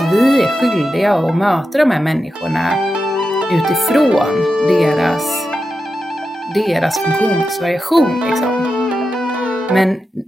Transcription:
0.00 0.58 D3 medium
0.00 2.00 E3 medium
0.00 1.26 E4 medium
0.00 1.28 E5 medium
0.00 1.31 E5 medium
0.24 1.65 B3 soft
0.58 2.00 E4 soft
0.58 high woodblock soft
0.58 low woodblock soft
0.92 2.35 G4 soft
1.29 high woodblock soft
2.34 2.69 A4 medium
2.34 2.72 A5 medium
2.34 2.73 A5 medium
2.68 4.82 G3 medium
2.68 2.93 G4 medium
2.68 3.44 G4 medium
2.68 2.96 G5 medium
2.68 2.97 G5 medium
2.68 high woodblock medium
2.94 3.39 A4 medium
2.94 3.18 A5 medium
2.94 3.20 A5 medium
3.16 3.43 B5 medium
3.16 3.24 B5 medium
3.23 3.31 A5 medium
3.29 3.43 B5 medium
3.41 3.64 A4 medium
3.41 4.15 A4 medium
3.41 3.66 A5 medium
3.41 3.67 A5 medium
3.41 low woodblock soft
3.65 3.87 G4 medium
3.65 3.92 G5 medium
3.65 3.91 G5 medium
3.88 4.11 E4 medium
3.88 4.12 E5 medium
3.88 4.13 E5 medium
4.11 6.23 D3 medium
4.11 5.48 D4 medium
4.11 5.54 D4 medium
4.11 5.21 D5 medium
4.11 5.55 D5 medium
4.11 high woodblock soft
4.49 5.89 A3 soft
4.83 6.23 D4 soft
4.83 low woodblock soft
5.19 6.58 E4 soft
5.19 5.54 E5 medium
5.53 5.64 G5 medium
5.53 high woodblock medium
5.62 5.72 A5 medium
5.71 5.81 G5 medium
5.79 5.87 A5 medium
5.85 5.96 G5 medium
5.94 6.03 A5 medium
6.02 6.12 G5 medium
6.10 6.19 A5 medium
6.18 6.26 G5 medium
6.22 6.36 A5 medium
6.22 low woodblock soft
6.34 6.44 G5 medium
6.42 6.53 A5 medium
6.51 6.60 G5 medium
6.59 6.67 A5 medium
6.65 6.75 G5 medium
6.74 6.84 A5 medium
6.82 6.92 G5 medium
6.91 7.01 A5 medium
6.91 high woodblock soft
6.96 7.03 G4 medium
6.96 7.59 G4 medium
6.96 7.59 G5 medium
7.00 7.64 G5 medium
7.04 7.09 G4 medium
7.11 7.18 G4 medium
7.19 7.24 G4 medium
7.25 7.32 G4 medium
7.34 7.39 G4 medium
7.40 7.47 G4 medium
7.48 7.55 G4 medium
7.63 low woodblock soft
7.97 8.18 B3 medium
7.97 9.65 B3 medium
7.97 8.24 B4 medium
8.01 8.25 B4 medium
8.21 8.36 A3 medium
8.21 8.44 A4 medium
8.21 8.48 A4 medium
8.32 high woodblock medium
8.37 8.43 D4 soft
8.43 8.64 B3 medium
8.43 8.68 B4 medium
8.43 8.71 B4 medium
8.65 8.86 A3 medium
8.65 9.14 A4 medium
8.69 8.93 A4 medium
8.91 9.11 G3 medium
8.91 9.15 G4 medium
9.01 low woodblock soft
9.12 9.27 B3 medium
9.12 9.69 B4 medium
9.12 9.39 B4 medium
9.29 9.35 B3 soft
9.34 9.66 A3 medium
9.34 9.70 A4 medium
9.69 9.82 B2 medium
9.69 9.82 B3 medium
9.69 9.82 B4 medium
9.69 high woodblock soft

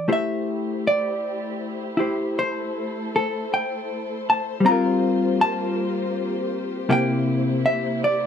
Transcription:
0.08 4.59 A3 medium
0.08 4.60 A3 soft
0.08 1.96 E4 soft
0.08 4.59 E4 soft
0.08 2.33 G4 medium
0.08 1.98 G4 soft
0.08 8.26 C5 medium
0.08 0.12 C5 soft
0.13 0.87 E5 medium
0.87 2.00 D5 medium
1.97 4.62 E4 soft
1.97 4.63 G4 soft
1.97 2.38 C5 soft
2.36 4.61 A4 medium
2.36 3.15 C5 medium
3.16 3.52 A4 medium
3.54 4.29 G5 medium
4.30 4.62 A5 medium
4.60 6.88 G3 soft
4.60 6.86 A#3 medium
4.60 6.87 F4 medium
4.60 8.26 G4 medium
4.60 6.87 A#4 medium
4.65 6.89 C4 soft
4.65 6.89 F4 medium
4.65 4.71 A#5 loud
4.72 5.41 A#4 soft
5.41 6.90 A5 medium
6.87 8.26 C3 soft
6.87 8.26 A#3 medium
6.87 8.26 A#3 soft
6.87 8.26 E4 medium
6.87 8.26 E4 soft
6.87 6.92 G4 medium
6.92 7.62 G5 medium
7.66 8.03 E5 medium
8.04 8.26 D5 medium

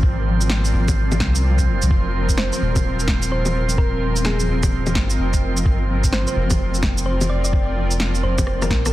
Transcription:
0.00 0.72 G#1 loud
0.00 8.92 F3 medium
0.00 8.92 C4 medium
0.00 8.92 F4 medium
0.00 8.92 A#4 medium
0.00 8.92 C5 medium
0.00 1.91 D5 medium
0.00 kick loud
0.41 shaker medium
0.50 snare loud
0.65 shaker soft
0.74 1.19 G#1 loud
0.88 kick loud
0.88 low bongo soft
0.88 shaker medium
1.12 low bongo medium
1.12 shaker soft
1.20 1.69 C2 loud
1.20 kick loud
1.20 snare loud
1.35 shaker medium
1.59 kick medium
1.59 shaker soft
1.67 1.81 F1 medium
1.82 1.90 C2 medium
1.82 shaker medium
1.90 2.50 F1 loud
1.90 kick loud
2.29 kick medium
2.29 shaker medium
2.38 2.47 C5 medium
2.38 snare loud
2.53 2.58 C5 medium
2.53 shaker soft
2.59 4.47 D#1 loud
2.59 5.66 D#5 medium
2.76 kick loud
2.76 low bongo medium
2.76 shaker medium
3.00 shaker soft
3.08 kick loud
3.08 snare loud
3.22 shaker medium
3.32 3.56 C5 medium
3.46 low bongo soft
3.46 shaker soft
3.69 shaker medium
3.78 4.23 A#4 medium
3.78 kick loud
4.16 shaker medium
4.25 4.72 G#4 medium
4.25 snare loud
4.40 shaker soft
4.49 4.94 D#1 loud
4.63 kick loud
4.63 low bongo medium
4.63 shaker medium
4.87 low bongo medium
4.87 shaker soft
4.95 5.17 G1 medium
4.95 kick loud
4.95 snare loud
5.10 shaker medium
5.19 5.64 F1 medium
5.34 kick medium
5.34 shaker soft
5.57 shaker medium
5.66 6.26 G1 loud
5.66 kick loud
5.93 8.92 D5 medium
6.04 kick medium
6.04 shaker medium
6.13 6.22 C5 medium
6.13 snare loud
6.27 6.33 C5 medium
6.27 shaker soft
6.36 8.22 F1 loud
6.50 kick loud
6.50 low bongo medium
6.50 shaker medium
6.74 shaker soft
6.83 kick loud
6.83 snare loud
6.98 shaker medium
7.06 7.31 C5 medium
7.21 low bongo medium
7.21 shaker soft
7.30 7.39 D5 medium
7.44 7.50 D5 medium
7.44 shaker medium
7.53 kick loud
7.91 shaker medium
8.00 snare loud
8.15 shaker soft
8.23 8.69 F1 loud
8.23 8.48 C5 medium
8.38 kick loud
8.38 low bongo medium
8.38 shaker medium
8.47 cross-stick medium
8.62 8.83 A#4 medium
8.62 cross-stick medium
8.62 low bongo medium
8.62 shaker soft
8.70 8.92 A#1 loud
8.70 kick loud
8.70 snare loud
8.86 8.92 A#4 medium
8.86 cross-stick medium
8.86 low bongo soft
8.86 shaker medium

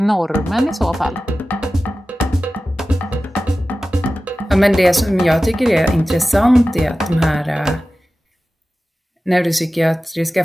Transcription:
0.34 bombo rim medium
0.34 bombo low medium
0.34 high conga medium
0.34 djembe bass medium
0.34 low conga medium
0.46 djembe slap medium
0.46 djembe tone medium
0.58 cowbell medium
0.58 djembe slap medium
0.69 bombo rim medium
0.69 high conga medium
0.80 bombo low medium
0.80 djembe tone medium
0.93 djembe slap medium
0.93 djembe tone medium
1.05 cowbell soft
1.05 djembe slap soft
1.05 djembe bass medium
1.16 bombo rim medium
1.16 high conga medium
1.28 bombo rim soft
1.28 bombo low loud
1.28 cowbell soft
1.28 low conga medium
1.40 djembe slap medium
1.40 djembe tone medium
1.51 bombo rim loud
1.51 high conga medium
1.63 cowbell soft
1.63 djembe slap soft
1.63 djembe slap medium
1.63 djembe bass medium
1.74 bombo low medium
1.74 djembe bass medium
1.85 bombo rim medium
1.85 djembe tone medium
1.85 high conga medium
1.97 bombo rim soft
1.97 djembe slap soft
2.09 cowbell soft
2.09 djembe slap soft
2.09 high conga soft
2.20 bombo rim loud
2.20 bombo low loud
2.20 djembe slap medium
2.20 high conga medium
2.20 djembe bass medium
2.20 low conga medium
2.33 djembe slap medium
2.33 djembe tone medium
2.33 djembe bass medium
2.43 cowbell medium
2.55 bombo rim medium
2.55 high conga medium
2.66 bombo low medium
2.79 djembe slap medium
2.79 djembe tone medium
2.89 cowbell soft
2.89 djembe slap soft
2.89 djembe bass medium
2.91 djembe bass medium
3.01 bombo rim medium
3.01 high conga medium
3.11 bombo rim soft
3.11 bombo low medium
3.11 cowbell medium
3.11 low conga medium
3.24 djembe slap medium
3.24 djembe tone medium
3.35 bombo rim loud
3.35 djembe slap soft
3.35 djembe slap medium
3.35 high conga medium
3.47 cowbell soft
3.47 djembe slap soft
3.47 djembe bass medium
3.58 bombo low medium
3.70 bombo rim medium
3.70 djembe slap soft
3.70 djembe tone medium
3.70 high conga medium
3.81 bombo rim soft
3.81 djembe slap soft
3.81 djembe slap medium
3.93 cowbell soft
3.93 djembe slap soft
3.93 high conga soft
3.93 djembe bass medium
4.04 bombo rim medium
4.04 bombo low medium
4.04 high conga medium
4.04 djembe bass medium
4.04 low conga medium
4.16 djembe slap medium
4.16 djembe tone medium
4.27 cowbell medium
4.39 bombo rim medium
4.39 high conga medium
4.50 bombo low medium
4.50 djembe tone loud
4.63 djembe slap medium
4.63 djembe tone medium
4.73 cowbell soft
4.73 djembe slap soft
4.73 djembe slap medium
4.73 djembe bass medium
4.85 bombo rim medium
4.85 djembe slap medium
4.96 bombo rim soft
4.96 bombo low medium
4.96 cowbell soft
4.96 djembe tone medium
4.96 low conga medium
5.08 djembe slap medium
5.08 djembe tone soft
5.19 bombo rim medium
5.19 djembe slap medium
5.19 high conga medium
5.30 cowbell soft
5.30 djembe slap soft
5.30 djembe slap medium
5.30 djembe bass medium
5.42 bombo low medium
5.42 djembe tone loud
5.53 bombo rim medium
5.53 djembe slap soft
5.53 high conga medium
5.53 djembe tone soft
5.65 bombo rim soft
5.65 djembe slap soft
5.65 djembe slap medium
5.76 cowbell soft
5.76 djembe slap soft
5.76 djembe slap medium
5.76 high conga soft
5.87 bombo rim medium
5.87 bombo low medium
5.87 djembe slap soft
5.87 high conga medium
5.87 djembe tone medium
5.87 low conga medium
5.87 djembe bass medium
5.99 djembe slap medium
5.99 djembe tone soft
6.10 bombo rim soft
6.10 cowbell medium
6.10 djembe tone medium
6.22 bombo rim medium
6.22 high conga soft
6.33 bombo low medium
6.33 djembe tone medium
6.44 djembe slap medium
6.44 djembe tone medium
6.44 high conga soft
6.55 bombo rim soft
6.55 cowbell soft
6.55 djembe slap soft
6.55 djembe tone loud
6.55 high conga soft
6.55 djembe bass medium
6.67 bombo rim medium
6.67 high conga medium
6.77 bombo low loud
6.77 cowbell soft
6.77 djembe tone medium
6.77 low conga medium
6.89 djembe slap medium
6.89 djembe tone medium
7.00 bombo rim medium
7.00 djembe slap medium
7.00 high conga medium
7.11 bombo rim soft
7.11 cowbell soft
7.11 high conga soft
7.11 djembe bass medium
7.22 bombo low medium
7.22 djembe slap medium
7.34 djembe slap soft
7.34 high conga medium
7.34 djembe tone soft
7.46 djembe slap soft
7.46 high conga soft
7.56 cowbell soft
7.67 bombo low medium
7.67 cowbell medium
7.67 djembe slap loud
7.67 djembe bass medium
7.67 low conga medium

